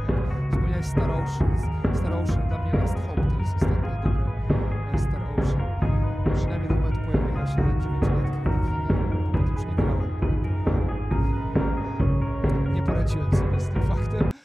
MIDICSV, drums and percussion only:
0, 0, Header, 1, 2, 480
1, 0, Start_track
1, 0, Tempo, 441176
1, 573, Time_signature, 4, 2, 24, 8
1, 15570, End_track
2, 0, Start_track
2, 0, Title_t, "Drums"
2, 88, Note_on_c, 9, 42, 60
2, 91, Note_on_c, 9, 38, 107
2, 96, Note_on_c, 9, 36, 108
2, 197, Note_off_c, 9, 42, 0
2, 200, Note_off_c, 9, 38, 0
2, 205, Note_off_c, 9, 36, 0
2, 336, Note_on_c, 9, 46, 55
2, 445, Note_off_c, 9, 46, 0
2, 572, Note_on_c, 9, 42, 70
2, 574, Note_on_c, 9, 36, 109
2, 681, Note_off_c, 9, 42, 0
2, 683, Note_off_c, 9, 36, 0
2, 813, Note_on_c, 9, 46, 75
2, 922, Note_off_c, 9, 46, 0
2, 1047, Note_on_c, 9, 42, 72
2, 1053, Note_on_c, 9, 36, 91
2, 1054, Note_on_c, 9, 38, 109
2, 1156, Note_off_c, 9, 42, 0
2, 1161, Note_off_c, 9, 36, 0
2, 1163, Note_off_c, 9, 38, 0
2, 1292, Note_on_c, 9, 46, 88
2, 1401, Note_off_c, 9, 46, 0
2, 1523, Note_on_c, 9, 42, 81
2, 1529, Note_on_c, 9, 36, 108
2, 1632, Note_off_c, 9, 42, 0
2, 1638, Note_off_c, 9, 36, 0
2, 1767, Note_on_c, 9, 46, 70
2, 1876, Note_off_c, 9, 46, 0
2, 2000, Note_on_c, 9, 42, 65
2, 2003, Note_on_c, 9, 38, 118
2, 2009, Note_on_c, 9, 36, 106
2, 2109, Note_off_c, 9, 42, 0
2, 2112, Note_off_c, 9, 38, 0
2, 2118, Note_off_c, 9, 36, 0
2, 2246, Note_on_c, 9, 46, 58
2, 2355, Note_off_c, 9, 46, 0
2, 2490, Note_on_c, 9, 36, 108
2, 2490, Note_on_c, 9, 42, 70
2, 2599, Note_off_c, 9, 36, 0
2, 2599, Note_off_c, 9, 42, 0
2, 2732, Note_on_c, 9, 46, 74
2, 2841, Note_off_c, 9, 46, 0
2, 2970, Note_on_c, 9, 42, 71
2, 2971, Note_on_c, 9, 36, 94
2, 2977, Note_on_c, 9, 38, 107
2, 3078, Note_off_c, 9, 42, 0
2, 3080, Note_off_c, 9, 36, 0
2, 3085, Note_off_c, 9, 38, 0
2, 3217, Note_on_c, 9, 46, 94
2, 3326, Note_off_c, 9, 46, 0
2, 3450, Note_on_c, 9, 42, 79
2, 3451, Note_on_c, 9, 36, 121
2, 3558, Note_off_c, 9, 42, 0
2, 3560, Note_off_c, 9, 36, 0
2, 3695, Note_on_c, 9, 46, 80
2, 3804, Note_off_c, 9, 46, 0
2, 3930, Note_on_c, 9, 42, 65
2, 3933, Note_on_c, 9, 36, 105
2, 3933, Note_on_c, 9, 38, 108
2, 4039, Note_off_c, 9, 42, 0
2, 4041, Note_off_c, 9, 36, 0
2, 4042, Note_off_c, 9, 38, 0
2, 4171, Note_on_c, 9, 46, 51
2, 4280, Note_off_c, 9, 46, 0
2, 4410, Note_on_c, 9, 42, 73
2, 4412, Note_on_c, 9, 36, 107
2, 4519, Note_off_c, 9, 42, 0
2, 4520, Note_off_c, 9, 36, 0
2, 4653, Note_on_c, 9, 46, 72
2, 4762, Note_off_c, 9, 46, 0
2, 4891, Note_on_c, 9, 42, 67
2, 4892, Note_on_c, 9, 36, 92
2, 4898, Note_on_c, 9, 38, 109
2, 5000, Note_off_c, 9, 42, 0
2, 5001, Note_off_c, 9, 36, 0
2, 5007, Note_off_c, 9, 38, 0
2, 5136, Note_on_c, 9, 46, 84
2, 5245, Note_off_c, 9, 46, 0
2, 5370, Note_on_c, 9, 42, 77
2, 5371, Note_on_c, 9, 36, 110
2, 5479, Note_off_c, 9, 42, 0
2, 5480, Note_off_c, 9, 36, 0
2, 5615, Note_on_c, 9, 46, 73
2, 5723, Note_off_c, 9, 46, 0
2, 5846, Note_on_c, 9, 42, 65
2, 5849, Note_on_c, 9, 38, 117
2, 5852, Note_on_c, 9, 36, 108
2, 5955, Note_off_c, 9, 42, 0
2, 5958, Note_off_c, 9, 38, 0
2, 5961, Note_off_c, 9, 36, 0
2, 6096, Note_on_c, 9, 46, 56
2, 6205, Note_off_c, 9, 46, 0
2, 6332, Note_on_c, 9, 36, 112
2, 6333, Note_on_c, 9, 42, 61
2, 6441, Note_off_c, 9, 36, 0
2, 6442, Note_off_c, 9, 42, 0
2, 6572, Note_on_c, 9, 46, 81
2, 6681, Note_off_c, 9, 46, 0
2, 6810, Note_on_c, 9, 42, 69
2, 6811, Note_on_c, 9, 36, 97
2, 6817, Note_on_c, 9, 38, 101
2, 6919, Note_off_c, 9, 42, 0
2, 6920, Note_off_c, 9, 36, 0
2, 6926, Note_off_c, 9, 38, 0
2, 7056, Note_on_c, 9, 46, 84
2, 7165, Note_off_c, 9, 46, 0
2, 7291, Note_on_c, 9, 36, 105
2, 7292, Note_on_c, 9, 42, 75
2, 7400, Note_off_c, 9, 36, 0
2, 7401, Note_off_c, 9, 42, 0
2, 7533, Note_on_c, 9, 46, 80
2, 7642, Note_off_c, 9, 46, 0
2, 7765, Note_on_c, 9, 42, 69
2, 7767, Note_on_c, 9, 38, 106
2, 7770, Note_on_c, 9, 36, 103
2, 7873, Note_off_c, 9, 42, 0
2, 7876, Note_off_c, 9, 38, 0
2, 7879, Note_off_c, 9, 36, 0
2, 8006, Note_on_c, 9, 46, 54
2, 8115, Note_off_c, 9, 46, 0
2, 8245, Note_on_c, 9, 42, 71
2, 8247, Note_on_c, 9, 36, 119
2, 8354, Note_off_c, 9, 42, 0
2, 8356, Note_off_c, 9, 36, 0
2, 8486, Note_on_c, 9, 46, 76
2, 8595, Note_off_c, 9, 46, 0
2, 8720, Note_on_c, 9, 42, 70
2, 8725, Note_on_c, 9, 36, 99
2, 8728, Note_on_c, 9, 38, 98
2, 8829, Note_off_c, 9, 42, 0
2, 8834, Note_off_c, 9, 36, 0
2, 8836, Note_off_c, 9, 38, 0
2, 8964, Note_on_c, 9, 46, 88
2, 9073, Note_off_c, 9, 46, 0
2, 9197, Note_on_c, 9, 42, 77
2, 9203, Note_on_c, 9, 36, 109
2, 9306, Note_off_c, 9, 42, 0
2, 9312, Note_off_c, 9, 36, 0
2, 9445, Note_on_c, 9, 46, 79
2, 9554, Note_off_c, 9, 46, 0
2, 9673, Note_on_c, 9, 42, 64
2, 9676, Note_on_c, 9, 38, 103
2, 9683, Note_on_c, 9, 36, 101
2, 9782, Note_off_c, 9, 42, 0
2, 9785, Note_off_c, 9, 38, 0
2, 9792, Note_off_c, 9, 36, 0
2, 9920, Note_on_c, 9, 46, 61
2, 10029, Note_off_c, 9, 46, 0
2, 10161, Note_on_c, 9, 42, 64
2, 10163, Note_on_c, 9, 36, 117
2, 10269, Note_off_c, 9, 42, 0
2, 10271, Note_off_c, 9, 36, 0
2, 10407, Note_on_c, 9, 46, 77
2, 10516, Note_off_c, 9, 46, 0
2, 10640, Note_on_c, 9, 42, 70
2, 10644, Note_on_c, 9, 36, 104
2, 10647, Note_on_c, 9, 38, 103
2, 10749, Note_off_c, 9, 42, 0
2, 10753, Note_off_c, 9, 36, 0
2, 10756, Note_off_c, 9, 38, 0
2, 10885, Note_on_c, 9, 46, 87
2, 10994, Note_off_c, 9, 46, 0
2, 11121, Note_on_c, 9, 42, 79
2, 11123, Note_on_c, 9, 36, 108
2, 11229, Note_off_c, 9, 42, 0
2, 11232, Note_off_c, 9, 36, 0
2, 11368, Note_on_c, 9, 46, 75
2, 11477, Note_off_c, 9, 46, 0
2, 11603, Note_on_c, 9, 38, 113
2, 11607, Note_on_c, 9, 36, 111
2, 11711, Note_off_c, 9, 38, 0
2, 11716, Note_off_c, 9, 36, 0
2, 11850, Note_on_c, 9, 46, 52
2, 11959, Note_off_c, 9, 46, 0
2, 12090, Note_on_c, 9, 36, 107
2, 12092, Note_on_c, 9, 42, 70
2, 12199, Note_off_c, 9, 36, 0
2, 12201, Note_off_c, 9, 42, 0
2, 12333, Note_on_c, 9, 46, 81
2, 12441, Note_off_c, 9, 46, 0
2, 12569, Note_on_c, 9, 42, 69
2, 12572, Note_on_c, 9, 36, 100
2, 12576, Note_on_c, 9, 38, 101
2, 12678, Note_off_c, 9, 42, 0
2, 12681, Note_off_c, 9, 36, 0
2, 12685, Note_off_c, 9, 38, 0
2, 12819, Note_on_c, 9, 46, 92
2, 12927, Note_off_c, 9, 46, 0
2, 13051, Note_on_c, 9, 42, 79
2, 13053, Note_on_c, 9, 36, 111
2, 13159, Note_off_c, 9, 42, 0
2, 13162, Note_off_c, 9, 36, 0
2, 13296, Note_on_c, 9, 46, 79
2, 13405, Note_off_c, 9, 46, 0
2, 13528, Note_on_c, 9, 42, 61
2, 13531, Note_on_c, 9, 38, 111
2, 13534, Note_on_c, 9, 36, 107
2, 13637, Note_off_c, 9, 42, 0
2, 13640, Note_off_c, 9, 38, 0
2, 13643, Note_off_c, 9, 36, 0
2, 13777, Note_on_c, 9, 46, 52
2, 13886, Note_off_c, 9, 46, 0
2, 14015, Note_on_c, 9, 36, 108
2, 14015, Note_on_c, 9, 42, 69
2, 14124, Note_off_c, 9, 36, 0
2, 14124, Note_off_c, 9, 42, 0
2, 14256, Note_on_c, 9, 46, 69
2, 14365, Note_off_c, 9, 46, 0
2, 14494, Note_on_c, 9, 42, 73
2, 14495, Note_on_c, 9, 36, 89
2, 14501, Note_on_c, 9, 38, 100
2, 14603, Note_off_c, 9, 42, 0
2, 14604, Note_off_c, 9, 36, 0
2, 14610, Note_off_c, 9, 38, 0
2, 14739, Note_on_c, 9, 46, 84
2, 14848, Note_off_c, 9, 46, 0
2, 14969, Note_on_c, 9, 42, 72
2, 14973, Note_on_c, 9, 36, 110
2, 15078, Note_off_c, 9, 42, 0
2, 15082, Note_off_c, 9, 36, 0
2, 15222, Note_on_c, 9, 46, 79
2, 15330, Note_off_c, 9, 46, 0
2, 15454, Note_on_c, 9, 38, 116
2, 15455, Note_on_c, 9, 36, 115
2, 15563, Note_off_c, 9, 38, 0
2, 15564, Note_off_c, 9, 36, 0
2, 15570, End_track
0, 0, End_of_file